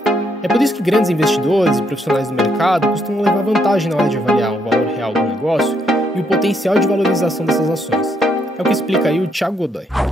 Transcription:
\new Staff \with { instrumentName = "Synth stab" } { \time 4/4 \key f \minor \tempo 4 = 103 <aes c' f' aes'>8. <aes c' f' aes'>16 r8 <aes c' f' aes'>16 r16 <aes c' f' aes'>8. <aes c' f' aes'>16 r8 <aes c' f' aes'>16 r16 | <aes c' f' aes'>8. <aes c' f' aes'>8. <aes c' f' aes'>8 <aes c' f' aes'>16 r8 <aes c' f' aes'>16 r16 <aes c' f' aes'>16 r8 | <bes c' ees' g'>8. <bes c' ees' g'>16 r8 <bes c' ees' g'>16 r16 <bes c' ees' g'>8. <bes c' ees' g'>16 r8 <bes c' ees' g'>16 r16 | <bes c' ees' g'>8. <bes c' ees' g'>8. <bes c' ees' g'>8 <bes c' ees' g'>16 r8 <bes c' ees' g'>16 r16 <bes c' ees' g'>16 r8 | }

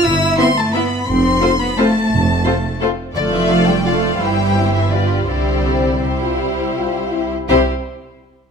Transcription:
<<
  \new Staff \with { instrumentName = "Violin section" } { \time 3/4 \key c \major \tempo 4 = 169 e'''4 c'''8 a''8 b''4 | c'''4. b''8 a''4~ | a''2 r4 | d''8 e''8 f''8 g''8 f''4 |
g''4. e''8 d''4 | d''2 c''4~ | c''2 r4 | c''8 r2 r8 | }
  \new Staff \with { instrumentName = "Violin section" } { \time 3/4 \key c \major r4 <e' e''>4 <e' e''>4 | r4 <a' c''>4 <a' c''>4 | r4 <a' c''>4 <a' c''>4 | <a' d''>2 <a' d''>4 |
<g' c''>2 <g' b'>4 | <g' c''>2 <g' c''>4~ | <g' c''>2~ <g' c''>8 r8 | <g' c''>8 r2 r8 | }
  \new Staff \with { instrumentName = "French horn section" } { \time 3/4 \key c \major r4 <b e'>4 <b e'>4 | r4 <c' f'>4 <c' f'>4 | r4 <c' f'>4 <c' f'>4 | r4 <d' f'>4 <d' f'>4 |
r4 <c' e'>4 <b f'>4 | r4 c'4. f'8 | e'4 f'4 e'4 | <c' e'>8 r2 r8 | }
  \new Staff \with { instrumentName = "Viola section" } { \time 3/4 \key c \major r4 <b e'>4 <b e'>4 | r4 <c' f'>4 <c' f'>4 | r4 <c' f'>4 <c' f'>4 | <a f'>2 <a f'>4 |
<e e'>2 <g f'>4 | <g e'>2 <g e'>4~ | <g e'>2~ <g e'>8 r8 | <g e'>8 r2 r8 | }
  \new Staff \with { instrumentName = "Cello section" } { \clef bass \time 3/4 \key c \major e'4 c'8 a8 b4 | c'4. b8 a4~ | a2 r4 | d8 e8 f8 g8 f4 |
g4. e8 d4 | d2 c4~ | c2 r4 | c'8 r2 r8 | }
  \new Staff \with { instrumentName = "Double bass section" } { \clef bass \time 3/4 \key c \major g,,4 r2 | f,,4 r2 | f,,4 r2 | f,,2. |
g,,2. | c,2.~ | c,2~ c,8 r8 | c,8 r2 r8 | }
>>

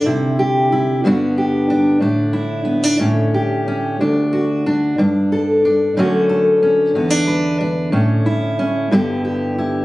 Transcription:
\new Staff \with { instrumentName = "Steel-string acoustic guitar" } { \time 6/8 \key d \major \tempo 4. = 61 << { <d e'>8 g'8 e'8 <d b d' fis'>8 g'8 d'8 | d'8 e'8 b16 d'16 cis'8 g'8 cis'8 | d'8 fis'8 d'8 d'8 a'8 d'8 | <d a cis' fis'>8 a'8 cis'8 b16 d'16 b'8 d'8 |
cis'8 e'8 cis'8 <d b e' g'>8 g'8 e'8 | } \\ { c4. g,4. | a,4. a,4. | d,4. g,4. | fis,4. e,4. |
a,4. g,4. | } >> }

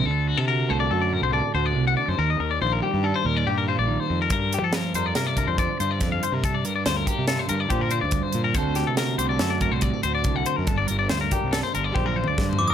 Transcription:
<<
  \new Staff \with { instrumentName = "Glockenspiel" } { \time 5/4 \key g \minor \tempo 4 = 141 r1 r4 | r1 r4 | r1 r4 | r1 r4 |
r1 r4 | r1 r8 d'''16 ees'''16 | }
  \new Staff \with { instrumentName = "Clean electric guitar" } { \time 5/4 \key g \minor a'8 fis'16 a'16 bes'8 c''16 d''16 a'16 d''16 bes'16 c''16 d''8 c''16 d''8 fis''16 d''16 c''16 | bes'16 ees''16 bes'16 d''16 c''16 bes'16 g'8 a'16 c''16 bes'16 d''16 g'16 bes'16 c''16 d''8 c''8 bes'16 | bes'8 g'16 a'16 bes'8 c''16 d''16 bes'16 d''16 bes'16 c''16 d''8 c''16 d''8 f''16 c''16 bes'16 | a'16 d''16 bes'16 d''16 c''16 bes'16 g'8 a'16 c''16 bes'16 d''16 g'16 bes'16 c''16 d''8 c''8 bes'16 |
c''8 g'16 a'16 bes'8 c''16 d''16 a'16 d''16 bes'16 c''16 d''8 c''16 d''8 fis''16 c''16 bes'16 | a'16 d''16 bes'16 d''16 c''16 bes'16 g'8 a'16 c''16 bes'16 d''16 g'16 bes'16 c''16 d''8 c''8 bes'16 | }
  \new Staff \with { instrumentName = "Clean electric guitar" } { \time 5/4 \key g \minor << { r4 fis'8 a'8 fis'4 a'8 fis'4. | r4 f'8 g'8 d'16 f'8. g'8 f'4. | r4 f'8 bes'8 f'4 c''8 f'4. | r4 f'8 bes'8 f'4 c''8 f'4. |
<a c' fis' a'>4 fis'8 g'16 a'16 fis'4 g'16 a'16 fis'4. | r4 f'8 bes'8 d'16 f'8. c''8 f'4. | } \\ { d4. a4 a,4. c8 d8 | ees4. g4 bes,4. ees4 | g,4. g4 d4. g,4 | g,4. g4 d4. g,4 |
d4. a4 a,4. d4 | g,4. g4 d4. g,4 | } >> }
  \new Staff \with { instrumentName = "Fingered electric bass" } { \clef bass \time 5/4 \key g \minor d,8. c8. c,8 fis,8. c,8 r16 d,8 c,8 r16 fis,16 | ees,8 ees,8 bes,,8 r16 g,8 r16 ees,8 g,8. bes,,8 r16 f,8 | g,8. f8. f,8 c8. f,8 r16 g,8 f,8 r16 c16~ | c8 g,8 d,8 r16 c8 r16 g,8 bes,8. d,8 r16 bes,8 |
d,8. c8. c,8 fis,8. c,8 r16 d,8 c,8 r16 fis,16 | g,,8 g,,8 d,8 r16 c,8 r16 g,,8 bes,,8. d,16 g,8 f,8 | }
  \new DrumStaff \with { instrumentName = "Drums" } \drummode { \time 5/4 r4 r4 r4 r4 r4 | r4 r4 r4 r4 r4 | <hh bd>8 hh8 <hh sn>8 hh8 <hh sn>8 <hh bd>8 <hh bd>8 hh8 <hh bd sn>8 hh8 | <hh bd>8 hh8 <hh sn>8 <hh bd>8 <hh sn>8 hh8 <hh bd>8 hh8 <hh bd>8 hh8 |
<hh bd>8 <hh sn>8 <hh sn>8 hh8 <hh sn>8 <hh bd>8 <hh bd>8 hh8 <hh bd>8 hh8 | <hh bd>8 hh8 <hh sn>8 <hh bd>8 <hh sn>8 hh8 \tuplet 3/2 { <bd tommh>8 r8 toml8 <bd sn>8 tomfh8 r8 } | }
>>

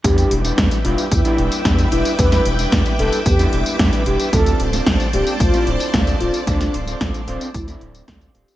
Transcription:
<<
  \new Staff \with { instrumentName = "String machine" } { \time 4/4 \key e \phrygian \tempo 4 = 112 << { d'''1~ | d'''1~ | d'''1~ | d'''1 | } \\ { <b' e'' g''>1~ | <b' e'' g''>1 | <c'' d'' a''>1~ | <c'' d'' a''>1 | } >> }
  \new Staff \with { instrumentName = "Analog polysynth" } { \time 4/4 \key e \phrygian g'8 r4 f'8 e'8 r4 e'8 | b'8 r4 a'8 g'8 r4 g'8 | a'8 r4 g'8 f'8 r4 f'8 | d'8 r4 c'8 e'8 r4 g'8 | }
  \new Staff \with { instrumentName = "Clean electric guitar" } { \time 4/4 \key e \phrygian <g b d' e'>8. <g b d' e'>8 r16 <g b d' e'>8 r16 <g b d' e'>8. <g b d' e'>8 <g b d' e'>8 | <g b d' e'>8. <g b d' e'>8 r16 <g b d' e'>8 r16 <g b d' e'>8. <g b d' e'>8 <g b d' e'>8 | <a c' d' f'>8. <a c' d' f'>8 r16 <a c' d' f'>8 r16 <a c' d' e'>8. <a c' d' f'>8 <a c' d' f'>8 | <a c' d' f'>8. <a c' d' f'>8 r16 <a c' d' f'>8 r16 <a c' d' e'>8. <a c' d' f'>8 <a c' d' f'>8 | }
  \new Staff \with { instrumentName = "Analog synth bass" } { \clef bass \time 4/4 \key e \phrygian e,8 e,,8 e,8 e,,8 e,8 e,,8 e,8 e,,8 | e,8 e,,8 e,8 e,,8 e,8 e,,8 e,8 e,,8 | d,8 d,,8 d,8 d,,8 d,8 d,,8 d,8 d,,8 | d,8 d,,8 d,8 d,,8 d,8 d,,8 d,8 d,,8 | }
  \new DrumStaff \with { instrumentName = "Drums" } \drummode { \time 4/4 <hh bd tamb>16 <hh tamb>16 hh16 <hh tamb>16 <hh bd sn tamb>16 <hh tamb>16 hh16 <hh tamb>16 <hh bd tamb>16 <hh tamb>16 hh16 <hh tamb>16 <hh bd sn tamb>16 <hh tamb>16 hh16 <hh tamb>16 | <hh bd tamb>16 <hh sn tamb>16 hh16 <hh tamb>16 <hh bd sn tamb>16 <hh tamb>16 hh16 <hh tamb>16 <hh bd tamb>16 <hh tamb>16 hh16 <hh tamb>16 <hh bd sn tamb>16 <hh tamb>16 hh16 <hh tamb>16 | <hh bd tamb>16 <hh tamb>16 hh16 <hh tamb>16 <hh bd sn tamb>16 <hh tamb>16 hh16 <hh tamb>16 <hh bd tamb>16 <hh tamb>16 hh16 <hh tamb>16 <hh bd sn tamb>16 <hh tamb>16 hh16 <hh tamb>16 | <hh bd tamb>16 <hh sn tamb>16 hh16 <hh tamb>16 <hh bd sn tamb>16 <hh tamb>16 hh16 <hh tamb>16 <hh bd tamb>16 <hh tamb>16 hh16 <hh tamb>16 <hh bd sn tamb>16 <hh tamb>16 hh16 <hh tamb>16 | }
>>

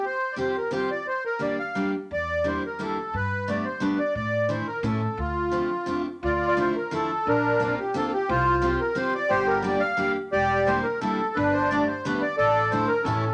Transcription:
<<
  \new Staff \with { instrumentName = "Accordion" } { \time 3/4 \key d \minor \tempo 4 = 176 << { c''8.~ c''32 d''32 c''8 bes'8 c''8 d''8 | c''8 bes'8 d''8 f''4 r8 | d''4 c''8 bes'8 a'4 | b'4 d''8 c''8 b'8 d''8 |
d''4 c''8 bes'8 a'4 | f'2~ f'8 r8 | \tuplet 3/2 { d''8 d''8 d''8 } c''8 bes'8 a'4 | bes'4 bes'8 g'8 a'16. a'32 g'8 |
c''4 c''8 bes'8 c''8 d''8 | c''8 bes'8 d''8 f''4 r8 | d''4 c''8 bes'8 a'4 | b'8 c''8 d''8 c''8 b'8 d''8 |
d''4 c''8 bes'8 a'4 | } \\ { r2. | r2. | r2. | r2. |
r2. | r2. | f'4. r4. | d'4. r4. |
f'4. r4. | g'4. r4. | g'4. r4. | d'4. r4. |
a'4. r8 cis'4 | } >> }
  \new Staff \with { instrumentName = "Steel-string acoustic guitar" } { \time 3/4 \key d \minor r4 <g c' f' g'>8 r8 <g c' f' g'>8 r8 | r4 <g bes d' g'>8 r8 <g bes d' g'>8 r8 | r4 <g bes d' e'>8 r8 <g bes d' e'>8 r8 | r4 <g a b d'>8 r8 <g a b d'>8 r8 |
r4 <e a d' e'>8 r8 <e a cis' e'>8 r8 | r4 <f a c' d'>8 r8 <f a c' d'>8 r8 | r4 <f a d' e'>8 r8 <f a d' e'>8 r8 | r4 <bes c' d' f'>8 r8 <bes c' d' f'>8 r8 |
r4 <g c' f' g'>8 r8 <g c' f' g'>8 r8 | r4 <g bes d' g'>8 r8 <g bes d' g'>8 r8 | r4 <g bes d' e'>8 r8 <g bes d' e'>8 r8 | r4 <g a b d'>8 r8 <g a b d'>8 r8 |
r4 <e a d' e'>8 r8 <e a cis' e'>8 r8 | }
  \new Staff \with { instrumentName = "Upright bass" } { \clef bass \time 3/4 \key d \minor r2. | r2. | e,2 r4 | g,2 r4 |
a,2 a,4 | d,2 r4 | d,2 r4 | bes,,2 r4 |
c,2 r4 | g,,2 r4 | e,,2 r4 | g,,2 r4 |
a,,2 a,,4 | }
>>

